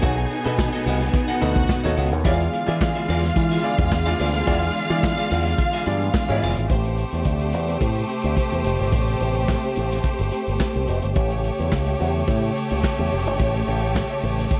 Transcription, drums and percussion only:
0.03 kick, closed hi-hat
0.18 closed hi-hat
0.31 closed hi-hat
0.45 closed hi-hat
0.58 kick, snare, clap
0.73 closed hi-hat
0.86 open hi-hat
1.01 snare, closed hi-hat
1.14 kick, closed hi-hat
1.28 closed hi-hat
1.41 closed hi-hat
1.55 kick, closed hi-hat
1.69 kick, snare, clap
1.84 closed hi-hat
1.97 open hi-hat
2.12 closed hi-hat
2.25 kick, closed hi-hat
2.40 closed hi-hat
2.53 closed hi-hat
2.67 closed hi-hat
2.81 kick, snare, clap
2.95 closed hi-hat
3.08 open hi-hat
3.23 snare, closed hi-hat
3.36 kick, closed hi-hat
3.51 closed hi-hat
3.64 closed hi-hat
3.78 kick, closed hi-hat
3.92 kick, snare, clap
4.06 closed hi-hat
4.19 open hi-hat
4.34 closed hi-hat
4.47 kick, closed hi-hat
4.62 closed hi-hat
4.75 closed hi-hat
4.90 closed hi-hat
5.03 kick, snare, clap
5.18 closed hi-hat
5.31 open hi-hat
5.46 snare, closed hi-hat
5.58 kick, closed hi-hat
5.73 closed hi-hat
5.86 closed hi-hat
6.01 closed hi-hat
6.14 kick, snare, clap
6.28 closed hi-hat
6.42 open hi-hat
6.56 closed hi-hat
6.70 kick, closed hi-hat
6.85 closed hi-hat
6.97 closed hi-hat
7.12 closed hi-hat
7.25 kick, closed hi-hat
7.40 closed hi-hat
7.53 closed hi-hat
7.68 closed hi-hat
7.81 kick, closed hi-hat
7.96 closed hi-hat
8.08 closed hi-hat
8.24 closed hi-hat
8.37 kick, closed hi-hat
8.51 closed hi-hat
8.64 closed hi-hat
8.79 closed hi-hat
8.92 kick, closed hi-hat
9.08 closed hi-hat
9.20 closed hi-hat
9.35 closed hi-hat
9.48 kick, snare, clap
9.63 closed hi-hat
9.76 closed hi-hat
9.91 snare, closed hi-hat
10.04 kick, closed hi-hat
10.18 closed hi-hat
10.31 closed hi-hat
10.46 closed hi-hat
10.60 kick, snare, clap
10.74 closed hi-hat
10.87 closed hi-hat
11.02 closed hi-hat
11.16 kick, closed hi-hat
11.31 closed hi-hat
11.44 closed hi-hat
11.58 closed hi-hat
11.72 kick, snare, clap
11.86 closed hi-hat
12.00 open hi-hat
12.15 closed hi-hat
12.28 kick, closed hi-hat
12.43 closed hi-hat
12.55 closed hi-hat
12.70 closed hi-hat
12.84 kick, snare, clap
12.98 closed hi-hat
13.11 open hi-hat
13.27 closed hi-hat
13.40 kick, closed hi-hat
13.55 closed hi-hat
13.68 closed hi-hat
13.82 closed hi-hat
13.96 kick, snare, clap
14.11 closed hi-hat
14.23 open hi-hat
14.39 snare, closed hi-hat
14.51 kick, closed hi-hat

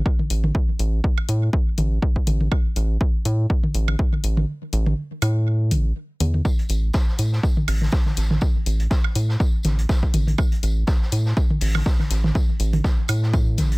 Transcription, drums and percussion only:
0.06 kick
0.19 high tom
0.30 open hi-hat
0.44 mid tom
0.55 kick
0.79 open hi-hat
1.04 kick
1.18 high woodblock
1.29 open hi-hat
1.53 kick
1.78 open hi-hat, high tom
2.02 kick
2.16 kick
2.27 open hi-hat, high tom
2.41 high tom
2.52 kick, high woodblock
2.76 open hi-hat
3.01 kick
3.25 open hi-hat
3.50 kick
3.63 high tom
3.75 open hi-hat
3.88 high tom, high woodblock
3.99 kick
4.13 high tom
4.24 open hi-hat
4.37 mid tom
4.73 open hi-hat
4.86 mid tom
5.22 open hi-hat, high woodblock
5.71 open hi-hat, high tom
6.20 open hi-hat, high tom
6.34 high tom
6.45 kick, tambourine
6.59 closed hi-hat
6.69 open hi-hat, tambourine
6.93 kick, snare, tambourine
7.08 snare
7.18 open hi-hat, tambourine
7.32 snare
7.43 kick, tambourine
7.57 high tom
7.68 open hi-hat, high woodblock
7.81 snare, high tom
7.92 kick, snare, tambourine
8.06 snare, high tom
8.17 snare, open hi-hat, tambourine
8.30 snare, mid tom
8.41 kick, tambourine
8.66 open hi-hat, tambourine
8.80 closed hi-hat
8.90 kick, snare, tambourine
9.04 high woodblock
9.15 open hi-hat, tambourine
9.29 snare
9.40 kick, tambourine
9.63 snare, open hi-hat, high tom, tambourine
9.79 closed hi-hat
9.89 kick, snare, tambourine
10.03 kick
10.14 open hi-hat, high tom, tambourine
10.27 closed hi-hat, high tom
10.38 kick, tambourine, high woodblock
10.52 closed hi-hat
10.63 open hi-hat, tambourine
10.87 kick, snare, tambourine
11.02 snare
11.12 open hi-hat, tambourine
11.25 snare
11.37 kick, tambourine
11.50 high tom
11.61 open hi-hat
11.75 snare, high tom, high woodblock
11.86 kick, snare, tambourine
11.99 snare, high tom
12.10 snare, open hi-hat, tambourine
12.24 snare, mid tom
12.35 kick, tambourine
12.60 open hi-hat, tambourine
12.73 closed hi-hat, mid tom
12.84 kick, snare, tambourine
13.08 open hi-hat, tambourine, high woodblock
13.22 snare
13.33 kick, tambourine
13.58 snare, open hi-hat, high tom, tambourine
13.72 closed hi-hat

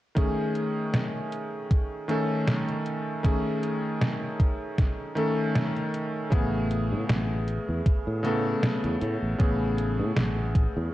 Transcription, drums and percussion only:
0.17 kick, closed hi-hat
0.55 closed hi-hat
0.94 snare, closed hi-hat
1.32 closed hi-hat
1.71 kick, closed hi-hat
2.09 closed hi-hat
2.47 snare, closed hi-hat
2.68 closed hi-hat
2.86 closed hi-hat
3.24 kick, closed hi-hat
3.63 closed hi-hat
4.01 snare, closed hi-hat
4.40 kick, closed hi-hat
4.78 kick, snare, closed hi-hat
5.17 closed hi-hat
5.55 snare, closed hi-hat
5.77 closed hi-hat
5.94 closed hi-hat
6.32 kick, closed hi-hat
6.71 closed hi-hat
7.09 snare, closed hi-hat
7.48 closed hi-hat
7.86 kick, closed hi-hat
8.25 closed hi-hat
8.63 snare, closed hi-hat
8.84 closed hi-hat
9.01 closed hi-hat
9.40 kick, closed hi-hat
9.78 closed hi-hat
10.17 snare, closed hi-hat
10.55 kick, closed hi-hat

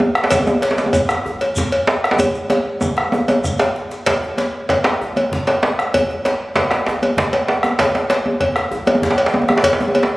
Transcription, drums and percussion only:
0.00 djembe tone
0.15 bombo rim, djembe slap
0.24 djembe slap
0.31 bombo low, cowbell, djembe slap, djembe bass, shekere
0.40 djembe tone
0.47 djembe tone, shekere
0.62 cowbell, djembe slap
0.71 djembe slap
0.78 djembe slap, shekere
0.86 djembe tone
0.93 bombo rim, bombo low, cowbell, shekere
1.09 bombo rim, djembe slap, shekere
1.26 djembe slap, djembe bass
1.41 cowbell, djembe tone
1.56 bombo low, djembe slap, shekere
1.72 cowbell
1.87 djembe slap
2.04 bombo rim, djembe slap
2.11 djembe slap
2.19 bombo low, cowbell, djembe tone, djembe bass, shekere
2.35 djembe tone, shekere
2.50 bombo rim, cowbell, djembe slap, djembe tone, shekere
2.81 bombo rim, bombo low, djembe tone, shekere
2.97 bombo rim, djembe slap
3.12 bombo rim, djembe tone, djembe bass
3.28 cowbell, djembe slap, djembe tone, shekere
3.44 bombo rim, bombo low, djembe bass, shekere
3.59 bombo rim, cowbell, djembe slap, djembe bass, shekere
3.76 djembe slap
3.91 djembe slap, shekere
4.06 bombo low, cowbell, djembe slap, djembe bass
4.23 djembe tone
4.38 cowbell, djembe slap, djembe tone
4.69 bombo rim, bombo low, cowbell, djembe slap
4.84 bombo rim, djembe slap
5.01 djembe slap, djembe bass
5.16 cowbell, djembe tone
5.32 bombo low, djembe slap
5.47 cowbell, djembe slap
5.63 djembe slap
5.79 bombo rim, djembe slap
5.94 bombo low, cowbell, djembe tone, djembe bass
6.10 djembe tone
6.25 cowbell, djembe slap
6.56 bombo rim, bombo low, cowbell, djembe slap
6.71 bombo rim, djembe slap
6.86 djembe slap, djembe bass
7.02 cowbell, djembe tone
7.17 bombo low, djembe slap
7.33 cowbell, djembe slap
7.48 djembe slap
7.63 bombo rim, djembe slap, djembe tone
7.79 bombo low, cowbell, djembe slap, djembe bass
7.95 djembe slap, djembe tone
8.10 cowbell, djembe slap
8.26 djembe tone
8.40 bombo rim, bombo low, cowbell
8.56 bombo rim, djembe slap
8.71 djembe slap, djembe bass
8.87 cowbell, djembe tone
8.95 djembe tone
9.02 bombo low, djembe slap, djembe tone
9.10 djembe slap
9.18 cowbell
9.26 djembe slap
9.34 djembe tone
9.42 djembe tone
9.48 bombo rim, djembe slap, djembe tone
9.57 djembe slap
9.63 bombo low, cowbell, djembe bass
9.73 djembe slap
9.79 bombo rim, djembe tone
9.88 djembe tone
9.95 bombo rim, cowbell, djembe tone
10.03 djembe slap
10.10 bombo rim

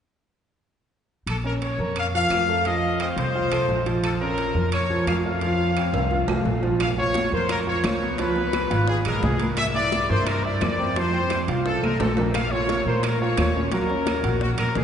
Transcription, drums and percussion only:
1.27 high timbale, claves
1.62 high timbale, low timbale
1.96 high timbale, claves
2.30 high timbale, low timbale, claves
2.65 high timbale
3.00 high timbale, low timbale, claves
3.18 high timbale
3.52 high timbale, claves
3.69 low timbale
3.86 high timbale
4.04 high timbale, claves
4.38 high timbale, low timbale
4.72 high timbale, claves
5.07 high timbale, low timbale, claves
5.41 high timbale
5.77 high timbale, low timbale, claves
5.94 high timbale
6.11 high timbale
6.28 low timbale, claves
6.45 low timbale
6.63 low timbale
6.80 high bongo, high conga, high timbale, claves
6.98 high conga
7.14 high bongo, high conga, high timbale, low timbale
7.49 high bongo, high conga, high timbale, claves
7.67 high conga
7.84 high bongo, low bongo, high conga, high timbale, low timbale, claves
8.02 high conga
8.18 high bongo, high conga, high timbale
8.36 high bongo, high conga
8.53 high bongo, high conga, high timbale, low timbale, claves
8.71 high bongo, high conga, high timbale
8.88 high bongo, high conga
9.05 high conga, high timbale, claves
9.22 high bongo, low bongo, high conga, low timbale
9.39 high bongo, high conga, high timbale
9.57 high bongo, high conga, high timbale, claves
9.76 high conga
9.92 high bongo, high conga, high timbale, low timbale
10.26 high bongo, high conga, high timbale, claves
10.45 high conga
10.61 high bongo, low bongo, high conga, high timbale, low timbale, claves
10.80 high conga
10.96 high bongo, high conga, high timbale
11.14 high bongo, high conga
11.30 high bongo, high conga, high timbale, low timbale, claves
11.48 high bongo, high conga, high timbale
11.66 high bongo, high conga, high timbale
11.83 high conga, claves
12.00 high bongo, low bongo, low timbale
12.17 high bongo, low conga, low timbale
12.34 high bongo, high conga, high timbale, claves
12.52 high conga
12.69 high bongo, high conga, high timbale, low timbale
13.03 high bongo, high conga, high timbale, claves
13.21 high conga
13.37 high bongo, low bongo, high conga, high timbale, low timbale, claves
13.55 high conga
13.72 high bongo, high conga, high timbale
13.90 high bongo, high conga
14.07 high bongo, high conga, high timbale, low timbale, claves
14.24 high bongo, high conga, high timbale
14.41 high bongo, high conga
14.58 high conga, high timbale, claves
14.75 high bongo, low bongo, high conga, low timbale

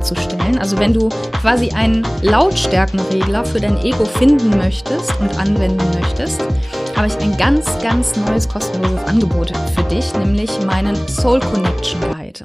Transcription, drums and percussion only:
0.06 closed hi-hat, tambourine
0.17 clap, open hi-hat, tambourine, cabasa
0.30 closed hi-hat, cabasa
0.40 kick, snare, clap, tambourine, cabasa
0.53 closed hi-hat
0.63 open hi-hat, tambourine, cabasa
0.77 closed hi-hat, tambourine, cabasa
0.87 kick, tambourine, cabasa
1.00 closed hi-hat, tambourine
1.11 open hi-hat, tambourine, cabasa
1.24 closed hi-hat, cabasa
1.33 kick, snare, clap, open hi-hat, cabasa
1.47 closed hi-hat, tambourine
1.57 open hi-hat, tambourine, cabasa
1.71 closed hi-hat, cabasa
1.81 kick, snare, tambourine, cabasa
1.93 closed hi-hat, tambourine
2.04 clap, open hi-hat, tambourine, cabasa
2.17 kick, snare, closed hi-hat, cabasa
2.27 kick, clap, tambourine, cabasa
2.41 closed hi-hat, tambourine
2.51 open hi-hat, tambourine, cabasa
2.64 closed hi-hat, tambourine, cabasa
2.74 kick, tambourine, cabasa
2.87 snare, closed hi-hat, tambourine
2.98 open hi-hat, tambourine, cabasa
3.11 closed hi-hat, cabasa
3.21 kick, snare, clap, tambourine, cabasa
3.34 closed hi-hat, tambourine
3.45 snare, open hi-hat, tambourine, cabasa
3.58 closed hi-hat, tambourine, cabasa
3.68 kick, tambourine, cabasa
3.81 closed hi-hat, tambourine
3.91 clap, open hi-hat, tambourine, cabasa
4.05 closed hi-hat, tambourine, cabasa
4.15 kick, snare, clap, tambourine, cabasa
4.29 closed hi-hat
4.39 open hi-hat, tambourine, cabasa
4.52 closed hi-hat, tambourine, cabasa
4.62 kick, tambourine, cabasa
4.75 closed hi-hat, tambourine
4.85 open hi-hat, tambourine, cabasa
4.99 closed hi-hat, tambourine, cabasa
5.08 kick, snare, clap, open hi-hat, tambourine, cabasa
5.23 tambourine
5.32 open hi-hat, tambourine, cabasa
5.45 closed hi-hat, tambourine, cabasa
5.56 kick, tambourine, cabasa
5.69 closed hi-hat, tambourine
5.79 clap, open hi-hat, tambourine, cabasa
5.93 closed hi-hat, tambourine, cabasa
6.03 kick, snare, clap, tambourine, cabasa
6.16 snare, closed hi-hat
6.26 open hi-hat, tambourine, cabasa
6.39 closed hi-hat, tambourine, cabasa
6.49 kick, tambourine, cabasa
6.63 snare, closed hi-hat, tambourine
6.73 open hi-hat, tambourine, cabasa
6.86 closed hi-hat, tambourine, cabasa
6.96 kick, snare, clap, tambourine, cabasa
7.09 closed hi-hat, tambourine
7.20 snare, open hi-hat, tambourine, cabasa
7.33 closed hi-hat, tambourine, cabasa
7.42 kick, tambourine, cabasa
7.57 closed hi-hat, tambourine
7.67 clap, open hi-hat, tambourine, cabasa
7.79 closed hi-hat, tambourine, cabasa
7.90 kick, snare, clap, tambourine, cabasa
8.03 closed hi-hat
8.13 open hi-hat, tambourine, cabasa
8.27 closed hi-hat, tambourine, cabasa
8.37 kick, tambourine, cabasa
8.50 closed hi-hat, tambourine
8.61 open hi-hat, tambourine, cabasa
8.74 closed hi-hat, tambourine, cabasa
8.83 kick, snare, clap, open hi-hat, tambourine, cabasa
8.97 tambourine
9.06 open hi-hat, tambourine, cabasa
9.20 closed hi-hat, tambourine, cabasa
9.31 kick, tambourine, cabasa
9.43 closed hi-hat, tambourine
9.54 clap, open hi-hat, tambourine, cabasa
9.67 kick, closed hi-hat, cabasa
9.77 kick, snare, clap, tambourine, cabasa
9.91 snare, closed hi-hat
10.01 open hi-hat, tambourine, cabasa
10.14 closed hi-hat, cabasa
10.24 kick, tambourine, cabasa
10.37 snare, closed hi-hat, tambourine
10.48 open hi-hat, tambourine, cabasa
10.61 closed hi-hat, tambourine, cabasa
10.71 kick, snare, clap, tambourine, cabasa
10.84 closed hi-hat, tambourine
10.95 open hi-hat, tambourine, cabasa
11.08 closed hi-hat, cabasa
11.18 kick, tambourine, cabasa
11.31 closed hi-hat, tambourine
11.41 clap, open hi-hat, tambourine, cabasa
11.55 closed hi-hat, cabasa
11.65 kick, snare, clap, tambourine, cabasa
11.78 closed hi-hat
11.88 open hi-hat, tambourine, cabasa
12.01 closed hi-hat, tambourine, cabasa

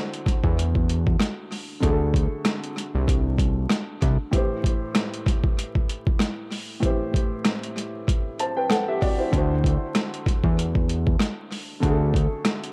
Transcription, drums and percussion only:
0.13 closed hi-hat
0.26 kick, closed hi-hat
0.44 kick
0.59 closed hi-hat
0.75 kick
0.89 closed hi-hat
1.07 kick
1.20 cross-stick, snare, closed hi-hat
1.52 open hi-hat
1.83 kick, closed hi-hat
2.14 kick, closed hi-hat
2.45 cross-stick, snare, closed hi-hat
2.64 closed hi-hat
2.78 closed hi-hat
3.08 kick, closed hi-hat
3.38 kick, closed hi-hat
3.69 cross-stick, snare, closed hi-hat
4.02 kick, closed hi-hat
4.33 kick, closed hi-hat
4.64 kick, closed hi-hat
4.95 cross-stick, snare, closed hi-hat
5.14 closed hi-hat
5.26 kick, closed hi-hat
5.44 kick
5.59 closed hi-hat
5.75 kick
5.89 closed hi-hat
6.07 kick
6.19 cross-stick, snare, closed hi-hat
6.52 open hi-hat
6.83 kick, closed hi-hat
7.14 kick, closed hi-hat
7.44 cross-stick, snare, closed hi-hat
7.63 closed hi-hat
7.78 closed hi-hat
8.08 kick, closed hi-hat
8.39 closed hi-hat
8.70 cross-stick, snare, closed hi-hat
9.02 kick, open hi-hat
9.33 kick, closed hi-hat
9.64 kick, closed hi-hat
9.95 cross-stick, snare, closed hi-hat
10.14 closed hi-hat
10.26 kick, closed hi-hat
10.44 kick
10.59 closed hi-hat
10.75 kick
10.89 closed hi-hat
11.07 kick
11.19 cross-stick, snare, closed hi-hat
11.52 open hi-hat
11.83 kick, closed hi-hat
12.14 kick, closed hi-hat
12.45 cross-stick, snare, closed hi-hat
12.64 closed hi-hat

